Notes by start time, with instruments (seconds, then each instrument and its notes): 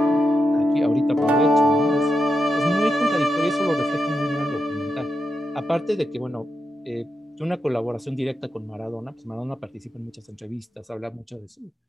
Already playing: hammered dulcimer D3 A3 D4 E4 A4, erhu D5
1.17 hammered dulcimer D3
1.22 hammered dulcimer A3
1.27 hammered dulcimer D4, pipa D4, erhu D5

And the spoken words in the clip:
aquí ahorita aprovecho, ¿no? Es, es muy contradictorio, eso lo refleja muy bien el documental. Aparte de que, bueno, eh, una colaboración directa con Maradona, pues Maradona participa en muchas entrevistas, habla mucho de su